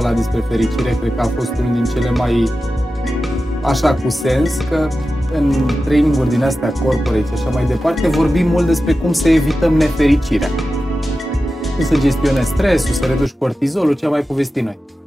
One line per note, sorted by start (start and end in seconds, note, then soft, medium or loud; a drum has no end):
0.00 0.14 A1 medium
0.00 0.58 B3 medium
0.00 0.58 C#4 medium
0.00 0.59 E4 medium
0.00 0.60 F#4 medium
0.00 3.95 F#4 medium
0.00 3.95 B4 medium
0.00 8.85 C#5 medium
0.00 6.40 F#5 medium
0.00 cabasa medium
0.17 0.59 A1 medium
0.17 cabasa soft
0.31 kick loud
0.31 cabasa soft
0.60 1.36 A1 medium
0.60 1.49 B3 medium
0.60 1.50 C#4 medium
0.60 1.51 E4 medium
0.60 cabasa medium
0.64 1.52 A4 medium
0.79 cross-stick medium
0.79 cabasa soft
0.93 kick loud
0.93 cabasa soft
1.24 cabasa medium
1.40 cabasa soft
1.51 1.68 A1 loud
1.51 3.02 B3 medium
1.51 3.03 C#4 medium
1.51 3.04 E4 medium
1.51 kick medium
1.55 3.04 F#4 medium
1.55 cabasa soft
1.85 2.58 A1 medium
1.85 cabasa medium
2.02 cabasa soft
2.02 claves medium
2.15 kick loud
2.15 cross-stick medium
2.15 cabasa soft
2.46 cabasa medium
2.63 2.75 A1 medium
2.63 cabasa soft
2.76 3.86 A1 medium
2.76 kick loud
2.76 cabasa soft
3.04 3.94 B3 medium
3.04 3.95 C#4 medium
3.04 3.96 E4 medium
3.04 cabasa medium
3.04 claves medium
3.09 3.96 F#4 loud
3.24 cross-stick medium
3.24 cabasa soft
3.38 kick loud
3.38 cabasa soft
3.69 cabasa medium
3.85 3.97 C#2 loud
3.85 cabasa soft
3.96 4.13 B1 loud
3.96 8.84 D3 medium
3.96 5.47 A3 medium
3.96 5.48 C#4 medium
3.96 5.49 D4 medium
3.96 8.85 B4 medium
3.96 kick loud
3.96 cabasa soft
4.01 5.49 F#4 medium
4.29 5.03 B1 medium
4.29 cabasa medium
4.46 cabasa soft
4.46 claves medium
4.60 kick medium
4.60 cross-stick medium
4.60 cabasa soft
4.91 cabasa medium
5.08 5.49 B1 medium
5.08 cabasa soft
5.21 kick loud
5.21 cabasa soft
5.50 6.26 B1 medium
5.50 6.39 A3 medium
5.50 6.40 C#4 medium
5.50 6.41 D4 medium
5.50 cabasa medium
5.54 6.41 G#4 medium
5.69 cross-stick medium
5.69 cabasa soft
5.83 kick medium
5.83 cabasa soft
6.14 cabasa medium
6.30 cabasa soft
6.42 6.58 B1 loud
6.42 7.92 A3 medium
6.42 7.93 C#4 medium
6.42 7.94 D4 medium
6.42 8.86 G#5 medium
6.42 kick medium
6.42 cabasa soft
6.46 7.95 F#4 medium
6.75 7.48 B1 medium
6.75 cabasa medium
6.92 cabasa soft
6.92 claves medium
7.05 kick loud
7.05 cross-stick medium
7.05 cabasa soft
7.36 cabasa medium
7.53 7.64 B1 medium
7.53 cabasa soft
7.67 kick loud
7.67 cabasa soft
7.96 8.40 F#1 loud
7.96 8.85 A3 medium
7.96 8.85 C#4 medium
7.96 8.86 D4 medium
7.96 cabasa medium
7.96 claves medium
8.00 8.87 A4 medium
8.14 cross-stick medium
8.14 cabasa soft
8.28 kick medium
8.28 cabasa soft
8.44 8.59 A1 loud
8.58 8.84 B1 medium
8.58 cabasa medium
8.75 cabasa soft
8.87 9.03 F#1 loud
8.87 10.37 B3 medium
8.87 10.38 C#4 medium
8.87 10.39 E4 medium
8.87 13.26 F#4 medium
8.87 13.26 C#5 medium
8.87 13.26 E5 medium
8.87 13.26 B5 medium
8.87 kick loud
8.87 cabasa soft
8.91 10.40 G#4 medium
9.19 9.93 F#1 medium
9.19 open hi-hat medium
9.19 cabasa medium
9.36 cabasa soft
9.36 claves medium
9.51 cross-stick medium
9.51 cabasa soft
9.81 open hi-hat medium
9.81 cabasa medium
9.97 10.38 F#1 medium
9.97 cabasa soft
10.11 kick loud
10.11 cabasa soft
10.39 11.15 F#1 medium
10.39 11.29 B3 medium
10.39 11.30 C#4 medium
10.39 11.30 E4 medium
10.39 open hi-hat medium
10.39 cabasa medium
10.43 11.31 A4 loud
10.59 cross-stick medium
10.59 cabasa soft
10.73 cabasa soft
11.03 open hi-hat medium
11.03 cabasa medium
11.20 cabasa soft
11.20 claves medium
11.31 11.48 F#1 loud
11.31 12.82 B3 medium
11.31 12.83 C#4 medium
11.31 12.84 E4 medium
11.31 12.84 G#4 medium
11.31 kick loud
11.31 cabasa soft
11.64 12.38 F#1 medium
11.64 open hi-hat medium
11.64 cabasa medium
11.81 cabasa soft
11.81 claves medium
11.95 cross-stick medium
11.95 cabasa soft
12.25 open hi-hat medium
12.25 cabasa medium
12.42 12.54 F#1 medium
12.42 cabasa soft
12.56 13.26 F#1 medium
12.56 kick loud
12.56 cabasa soft
12.84 13.26 B3 medium
12.84 13.26 C#4 medium
12.84 13.26 E4 medium
12.84 kick loud
12.84 open hi-hat medium
12.84 cabasa medium
12.84 claves medium
12.89 13.26 B4 medium
13.03 cross-stick medium
13.03 cabasa soft
13.18 cabasa soft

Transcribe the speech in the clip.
la despre fericire, cred că a fost unul din cele mai așa cu sens, că în traininguri din astea corporate și așa mai departe, vorbim mult despre cum să evităm nefericirea. Cum să gestionezi stresul, să reduci cortizolul, ce am mai povestit noi.